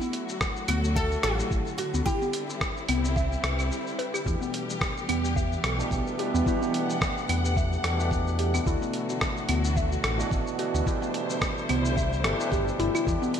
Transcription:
Already playing: D3 F#3 A3 E4 F#4
0.01 B3, shaker
0.13 closed hi-hat
0.29 shaker
0.41 kick, cross-stick, shaker
0.57 shaker
0.68 D2 B3 F#4, closed hi-hat, claves
0.84 shaker
0.96 A4 E5, kick, shaker
1.12 shaker
1.23 A1 E4 A4, cross-stick, closed hi-hat
1.40 shaker
1.51 A1, kick, shaker
1.67 shaker
1.78 F#4, closed hi-hat
1.94 D2 B3, shaker
2.06 G3 C4 E4 G4, kick, shaker
2.22 B3, shaker
2.33 closed hi-hat
2.50 shaker
2.61 kick, cross-stick, shaker
2.77 shaker
2.89 C2 B3, closed hi-hat, claves
3.05 shaker
3.16 E5, kick, shaker
3.32 shaker
3.43 C2 B4, cross-stick, closed hi-hat
3.59 claves, shaker
3.72 shaker
3.87 shaker
3.99 B4, closed hi-hat
4.14 G4, claves, shaker
4.24 E2 B2 E3 A3 B3 D4 E4 G4, kick, shaker
4.41 B3, shaker
4.54 closed hi-hat
4.70 shaker
4.81 kick, cross-stick, shaker
4.97 shaker
5.09 E2 B3, closed hi-hat, claves
5.25 shaker
5.36 E5, kick, shaker
5.52 shaker
5.64 B1 A4, cross-stick, closed hi-hat
5.78 B2 E3 A3 D4 G4, shaker
5.91 B1, kick, shaker
6.07 shaker
6.18 B2 E3 A3 D4 G4, closed hi-hat
6.34 E2 B3, shaker
6.44 B2 E3 A3 D4 E4 G4 F#5, kick, shaker
6.62 B3, shaker
6.74 closed hi-hat
6.90 shaker
7.01 kick, cross-stick, shaker
7.18 shaker
7.29 E2 B3, closed hi-hat, claves
7.45 shaker
7.56 E5, kick, shaker
7.73 shaker
7.83 E2 B2 E3 A3 D4 G4 A4, cross-stick, closed hi-hat
7.97 B2 E3 A3 D4 G4, shaker
8.11 kick, shaker
8.27 shaker
8.39 G4, closed hi-hat
8.54 B3, claves, shaker
8.64 D2 B2 D3 E3 F#3 A3 D4 E4 F#4, kick, shaker
8.82 B3, shaker
8.93 closed hi-hat
9.10 shaker
9.21 kick, cross-stick, shaker
9.37 shaker
9.49 D2 B3, closed hi-hat, claves
9.65 shaker
9.76 E5, kick, shaker
9.92 shaker
10.04 A1 A4, cross-stick, closed hi-hat
10.18 B2 E3 A3 D4 F#4, shaker
10.31 A1, kick, shaker
10.47 shaker
10.58 B2 E3 A3 D4 F#4, closed hi-hat
10.74 D2 B3, shaker
10.84 B2 D3 E3 G3 A3 D4 E4 C5, kick, shaker
10.88 G4
11.02 B3, shaker
11.14 closed hi-hat
11.30 shaker
11.41 kick, cross-stick, shaker
11.58 shaker
11.69 C2 B3, closed hi-hat, claves
11.85 shaker
11.97 E5, kick, shaker
12.13 shaker
12.23 G1 B2 E3 A3 D4 G4 A4, cross-stick, closed hi-hat
12.38 B2 E3 A3 D4, shaker
12.42 G4
12.52 G1 G4, kick, shaker
12.68 shaker
12.79 G1 E4, closed hi-hat
12.95 E4, claves, shaker
13.05 E2 B2 E3 G3 A3 B3 D4 E4 G4, kick, shaker
13.22 B3, shaker
13.34 closed hi-hat

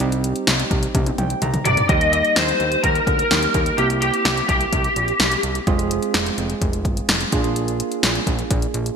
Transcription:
0.00 C2 G3 C4 D#4 G4, closed hi-hat
0.12 closed hi-hat
0.24 closed hi-hat
0.36 closed hi-hat
0.47 C2, snare, closed hi-hat
0.60 closed hi-hat
0.71 C2, kick, closed hi-hat
0.83 closed hi-hat
0.95 C2, kick, closed hi-hat, high tom
1.06 closed hi-hat, high tom
1.18 C2 G5, closed hi-hat, mid tom
1.30 closed hi-hat
1.42 C2 A#5, closed hi-hat, mid tom
1.54 closed hi-hat, mid tom
1.65 C2 D5, closed hi-hat, floor tom
1.77 closed hi-hat, floor tom
1.89 D#2 G3 A#3 D#4 G4 D#5, kick, closed hi-hat
2.01 closed hi-hat
2.13 D#5, closed hi-hat
2.25 closed hi-hat
2.36 D#2 C5, snare, closed hi-hat
2.49 closed hi-hat
2.60 D#2, closed hi-hat
2.72 closed hi-hat
2.84 D#2 A#4, kick, closed hi-hat
2.95 closed hi-hat
3.07 D2, kick, closed hi-hat
3.19 closed hi-hat
3.31 D#2 G3 A#3 D#4 G4, snare, closed hi-hat
3.43 closed hi-hat
3.54 D#2, kick, closed hi-hat
3.66 closed hi-hat
3.78 C2 A#3 C4 E4 G4, closed hi-hat
3.90 closed hi-hat
4.02 G4, closed hi-hat
4.14 closed hi-hat
4.25 C2, snare, closed hi-hat
4.37 closed hi-hat
4.49 C2 G4, kick, closed hi-hat
4.61 closed hi-hat
4.73 C2, kick, closed hi-hat
4.84 closed hi-hat
4.96 A#1, closed hi-hat
5.08 closed hi-hat
5.20 C2, snare, closed hi-hat
5.32 closed hi-hat
5.43 C2, closed hi-hat
5.55 closed hi-hat
5.67 F1 G#3 C4 F4 G#4, kick, closed hi-hat
5.79 closed hi-hat
5.91 closed hi-hat
6.03 closed hi-hat
6.14 F1, snare, closed hi-hat
6.26 closed hi-hat
6.38 F1, closed hi-hat
6.50 closed hi-hat
6.62 F1, kick, closed hi-hat
6.73 closed hi-hat
6.85 G1, kick, closed hi-hat
6.97 closed hi-hat
7.09 F1, snare, closed hi-hat
7.21 closed hi-hat
7.32 A#1 A#3 D4 F4 G#4, kick, closed hi-hat
7.44 closed hi-hat
7.56 closed hi-hat
7.68 closed hi-hat
7.80 closed hi-hat
7.92 closed hi-hat
8.03 A#1, snare, closed hi-hat
8.15 closed hi-hat
8.27 A#1, kick, closed hi-hat
8.39 closed hi-hat
8.51 A#1, kick, closed hi-hat
8.62 closed hi-hat
8.74 A#1, closed hi-hat
8.86 closed hi-hat

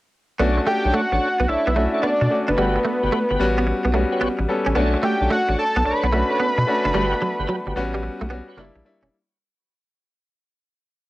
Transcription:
0.39 B1 A3 B3 C#4 D4 F#4 A4 C#5
0.58 muted clean electric guitar stroke
0.67 A3 G5
0.85 B1 D4 A4 C#5
0.94 A3 F#5
1.12 A1 D4 A4 C#5, muted clean electric guitar stroke
1.40 B1 B3
1.48 B1 D4 A4 C#5 E5, muted clean electric guitar stroke
1.67 B1 B3
1.76 A3 C#4 D4 F#4
1.94 D4 A4 C#5
2.02 B3 D5
2.21 B2, muted clean electric guitar stroke
2.30 A3 C#4 D4 F#4
2.48 F#1 D4 B4
2.57 G1 G3 A3 B3 D4 F#4 G4 B4
2.76 muted clean electric guitar stroke
2.85 A3
3.03 G1 F#4 G4 B4
3.12 A3
3.30 G1 F#4 G4 B4, muted clean electric guitar stroke
3.39 A1 G3 B3 C#4 F#4
3.58 B3
3.67 muted clean electric guitar stroke
3.85 B1 B3
3.94 G3 A3 B3 C#4 F#4
4.12 F#4 G4 B4 C#5
4.21 A1 B3
4.39 A1, muted clean electric guitar stroke
4.48 G3 B3 C#4 A4
4.66 A1 C#4
4.75 B1 A3 B3 C#4 D4 F#4 A4 C#5
4.94 muted clean electric guitar stroke
5.03 A3 G5
5.21 B1 D4 A4 C#5
5.30 A3 F#5
5.48 A1 D4 A4 C#5, muted clean electric guitar stroke
5.59 A5
5.76 B1 B3
5.85 B1 D4 A4 C#5 B5, muted clean electric guitar stroke
6.03 B1 B3
6.12 A3 C#4 D4 F#4
6.30 D4 A4 C#5
6.40 B3
6.58 B2, muted clean electric guitar stroke
6.67 A3 C#4 D4 F#4
6.85 F#1 D4
6.94 G1 G3 A3 B3 D4 F#4 G4 B4
7.13 muted clean electric guitar stroke
7.22 F#3
7.39 G1 F#4 G4 B4
7.49 F#3
7.66 G1 F#4 G4 B4, muted clean electric guitar stroke
7.76 A1 G3 B3 C#4 F#4
7.94 G3
8.03 muted clean electric guitar stroke
8.21 B1 A3
8.30 G3 B3 C#4 F#4
8.48 F#4 G4 B4 C#5
8.57 F#1 G3 A#3 D4 E4
8.76 A#1, muted clean electric guitar stroke
8.85 G3 A#3 D4 E4
9.03 E1 C#4

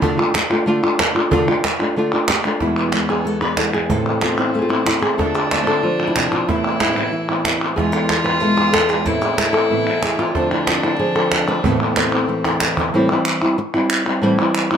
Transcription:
0.02 D3 A3 D4 F4, cajon bass
0.17 A3 D4 F4, cajon slap
0.34 muted nylon-string guitar stroke, cajon slap, clap
0.50 A3 D4 F4, cajon slap
0.66 D3 A3 D4 F4
0.83 A3 D4 F4, cajon slap
0.99 muted nylon-string guitar stroke, cajon slap, clap
1.15 A3 D4 F4, clap
1.31 D3 A3 D4 F4, cajon bass
1.48 A3 D4 F4, cajon slap
1.64 muted nylon-string guitar stroke, cajon slap, clap
1.79 A3 D4 F4, clap
1.96 D3 A3 D4 F4
2.12 A3 D4 F4, cajon slap
2.28 G4, muted nylon-string guitar stroke, cajon slap, clap
2.44 A3 D4 F4, clap
2.60 E2 B2 E3 G#3 B3 E4, cajon bass, cajon slap
2.77 F4
2.92 E3 G#3 B3 E4, cajon slap, clap
3.08 E3 G#3 B3 E4 G#4, clap
3.25 G#3 A4, muted nylon-string guitar stroke
3.41 E3 G#3 B3 E4 B4
3.57 E3 G#3 B3 E4 A4, cajon slap, clap
3.73 G#4, cajon slap, clap
3.89 A2 C3 E3 C4 E4 A4, cajon bass
4.06 cajon slap
4.21 E3 B3 C4 E4 F4, cajon slap, clap
4.38 E3 B3 C4 E4
4.54 A3 F4, muted nylon-string guitar stroke
4.59 F4 G#4
4.69 E3 B3 C4 E4
4.86 E3 C4 E4, cajon slap, clap
5.02 G#4, cajon slap, clap
5.18 D3 A3 C4 D4 F4 A4, cajon bass, cajon slap
5.34 G#4, cajon slap
5.51 D3 A3 C4 F4, cajon slap, clap
5.55 D3 A3 F4
5.59 D3 A3 C4 F4
5.63 D3 C4 F4 A4, clap
5.67 A3 C4 F4
5.83 F3 F4, muted nylon-string guitar stroke
5.99 A3 C4 F4
6.07 E4
6.15 C3 D3 A3 C4, cajon slap, clap
6.32 B2 F4, cajon slap, clap
6.48 A2 C3 E3 B3 C4 E4, cajon bass, cajon slap
6.65 cajon slap
6.80 C3 E3 B3 C4 E4, cajon slap, clap
6.84 C3 E3 C4 E4
6.88 C3 B3 E4
6.92 E3 B3 C4 E4, clap
6.97 A2 C3 E3 B3 C4 E4
7.12 E3, muted nylon-string guitar stroke
7.28 E3 B3 C4 E4
7.45 E3 B3 C4 E4, cajon slap, clap
7.61 clap
7.76 E2 B2 E3 G#3 B3 E4 F4 G#4, cajon bass, cajon slap
7.92 E3 G#3 B3 E4 A4
8.09 muted nylon-string guitar stroke, cajon slap, clap
8.24 E3 G#3 B3 E4 B4, clap
8.40 E2 B2 E3 G#3 B3 E4 A4
8.57 E3 G#3 B3 E4 G#4
8.73 A4, muted nylon-string guitar stroke, cajon slap, clap
8.89 E3 G#3 B3 E4 G#4, cajon slap, clap
9.05 A2 C3 E3 B3 C4 E4 A4, cajon bass, cajon slap
9.21 E3 B3 C4 E4 G#4
9.38 muted nylon-string guitar stroke, cajon slap, clap
9.53 E3 B3 C4 E4 A4, clap
9.70 A2 C3 E3 B3 C4 E4
9.86 E3 B3 C4 E4
10.02 G#4, muted nylon-string guitar stroke, cajon slap, clap
10.18 E3 B3 C4 E4 F4, clap
10.34 D3 F3 A3 C4 D4 F4, cajon bass, cajon slap
10.51 D3 A3 C4 E4 F4
10.67 A3 C4 F4, cajon slap, clap
10.83 A3 C4 E4 F4, clap
10.99 F3 G#4, muted nylon-string guitar stroke
11.15 A3 C4 F4 A4
11.32 cajon slap, clap
11.48 A3 C4 F4 B4, cajon slap, clap
11.63 A2 C3 E3 B3 C4 E4 A4, cajon bass
11.70 B3
11.78 E3 B3 C4 E4, cajon slap
11.96 E3 B3 C4 E4, cajon slap, clap
12.12 E3 B3 C4 E4
12.28 E3, muted nylon-string guitar stroke
12.44 E3 E4, cajon slap
12.60 cajon slap, clap
12.77 E3 B3 C4 E4, cajon bass, clap
12.94 A2 E3 G3 C4 E4
13.10 E3 G3 C4 E4
13.25 clap
13.42 G3 C4 E4, clap
13.58 muted nylon-string guitar stroke
13.74 G3 C4 E4
13.90 clap
14.06 G3 C4 E4, clap
14.22 A2 E3 G3 C4 E4
14.39 E3 G3 C4 E4
14.55 clap
14.71 G3 C4 E4, clap

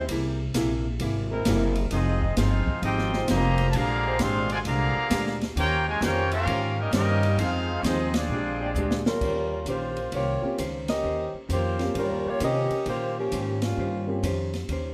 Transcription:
0.09 C2 C3 A#3 E4 G#4, ride
0.54 A#1 C3 A#3 E4 G#4, snare, hi-hat pedal, ride
1.00 G#1 C3 A#3 E4 G#4, ride
1.30 G#3 C4 E4 A#4
1.45 F#1 C3 A#3 E4 G#4, snare, hi-hat pedal, ride
1.75 ride
1.90 F1 F3 G#3 C4 D#4 F4 G#4 D#5, ride
1.95 G#4
2.22 kick
2.36 G1 F3 G#3 C4 D#4 F4 G#4 C5 F5, snare, hi-hat pedal, ride
2.67 muted upright bass stroke, kick
2.82 G#1 F3 C4 D#4 F4 G4 G#4 C5 D#5 G5, ride
2.99 snare
3.13 G#3 D#4 F4 C5, snare
3.28 F1 F3 A#3 C4 D#4 G4 G#4 C5 D#5 A#5, snare, hi-hat pedal, ride
3.58 ride
3.70 A5, ride
3.74 A#1 A#2 D3 F3 G#3 A#3 D4 G4 G#4 D5 F5 A#5
4.05 G#3 D4 G4 C5
4.19 G#1 A#2 F3 G#3 C4 D4 G4 G#4 D5 F5 C6, snare, hi-hat pedal, ride
4.50 D3 F3 G#3 F4 C5 D5 G#5, ride
4.65 C2 A#2 D3 F3 G#3 A#3 D4 G4 G#4 D5 F5 A#5, ride
4.96 muted upright bass stroke
5.10 D2 A#2 G#3 D4 G4, snare, hi-hat pedal, ride
5.27 snare
5.41 snare, ride
5.56 D#2 D#3 A#3 C#4 F4 G4 A#4 C5 C#5 G5, ride
5.87 G#3 F4 A#4 C#5 G#5
6.01 F2 D#3 G3 A#3 C#4 F4 G4 A#4 C5 C#5 G5, snare, hi-hat pedal, ride
6.32 A#3 C#4 F4 G4 A#4 F5, ride
6.46 G#2 D#3 C#4 G4, ride
6.50 C5
6.78 G3 A#3 C#4 D#4 G4 A#4 D#5
6.91 G2 D#3 G3 A#3 C#4 D#4 G4 A#4 C5 D#5, snare, hi-hat pedal, ride
7.23 ride
7.37 F2 F3 G#3 C4 D#4 F4 G#4 C5 F5, ride
7.81 D#2 F3 G#3 C4 D#4 F4 G#4 C5 C#5, snare, hi-hat pedal, ride
7.85 C4 D#4 G#4 D#5
8.14 F3 G#3 C4 D4 F4 G#4 D5, snare, ride
8.29 A#1 A#2 G#3 D4
8.34 G4
8.60 G#3 D4 G4 D5
8.74 D2 A#2 G#3 D4, hi-hat pedal
8.79 G4
8.91 snare
9.06 G3 C#4 F4 A#4, snare
9.21 D#2 D#3 C#4 G4 C5, kick, crash
9.66 A#1 D#3 A#3 C#4 F4 G4 C5, hi-hat pedal, ride
9.97 ride
10.12 C2 D#3 A#3 C#4 F4 G4 C5 C#5, ride
10.42 A#3 C4 C#4 F4 G4
10.58 C#2 D#3 C#4 G4 C5, hi-hat pedal, ride
10.88 C#4 G4 A#4 D#5, snare, ride
11.03 D#2 D#3 C#4 G4 C5
11.34 muted upright bass stroke
11.48 F2 D#3 A#3 C#4 F4 G4 C5, hi-hat pedal, ride
11.79 A#3 C4 C#4 F4 G4, snare, ride
11.95 G2 D#3 G3 C#4 F4 G4 A#4 C5, ride
12.10 D#2
12.26 C#2 A#3 F4 G4 C#5
12.40 C3 D#3 A#3 C4 C#4 F4 G4 A#4 C5 D#5, hi-hat pedal, ride
12.70 muted upright bass stroke, ride
12.86 A#2 D#3 A#3 C#4 F4 G4 C5, ride
13.19 F3 A#3 C#4 G4
13.32 G#2 D#3 C#4 G4 C5, hi-hat pedal, ride
13.62 G3 A#3 C#4 F4, snare, ride
13.77 G2 D#3 C#4 G4 C5
14.07 A#3 C4 C#4 F4 G4
14.23 F2 D#3 C#4 G4 C5, hi-hat pedal, ride
14.54 snare, ride
14.69 D#2 D#3 C#4 G4 C5, ride

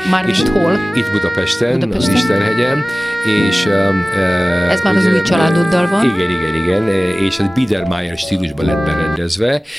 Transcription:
Already playing: D#2 D#3 F#3 C#4 F#4 F5
0.37 G#2 D#3 A#3 C4 G#4
0.42 F#4
0.93 A#4
1.99 A#2 F3 C4 D4
2.03 A4
2.84 A#4
3.37 F3 A#3 C4 F4
3.67 A4
4.50 A#4
5.25 A2 E3
5.30 G3 C#4 G4
5.36 A4
6.15 A4
6.71 E4
7.39 G5
7.80 E5
8.22 C#5
8.59 D2 D3
8.65 F3 G4 E5
8.71 C5

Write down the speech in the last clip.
Mármint hol? Itt Budapesten, Budapesten, az Istenhegyen. És, Ez már ugye, az új családoddal van? Igen, igen, igen. És ez Biedermeier stílusban lett berendezve,